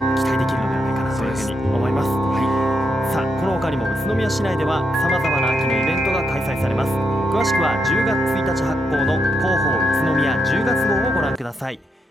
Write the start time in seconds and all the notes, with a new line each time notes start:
Already playing: C2 G2 C3 C4 G6
0.39 C3
1.03 C2
1.64 G2
2.26 C3
2.88 C3
3.50 C2
3.85 G6
4.11 G2
4.75 C3
4.94 G#6
5.09 C7
5.25 D#7
5.35 C3 D7
5.47 D#7
5.59 D7
5.70 C7
5.83 D#7
5.96 C2 D7
6.59 G2
7.22 C3
7.40 C7
7.47 G#6
7.54 C7
7.83 C3 G#6
8.44 C2
8.93 G6
8.99 G#6
9.05 G2 G6
9.16 G#6
9.24 G6
9.33 G#6
9.40 G6
9.47 G#6
9.56 G6
9.64 C3 G#6
9.73 G6
9.80 G#6
9.89 G6
9.97 G#6
10.04 G6
10.15 G#6
10.21 G6
10.30 C3 G#6
10.39 G6
10.49 G#6
10.55 G6
10.65 G#6
10.71 G6
10.81 G#6
10.89 G6
10.94 C2 G#6
11.05 G6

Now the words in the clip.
期待できるのではないかなというふうに思います。はい、さあこの他にも宇都宮市内ではさまざまな秋のイベントが開催されます。詳しくは10月1日発行の広報宇都宮10月号をご覧ください。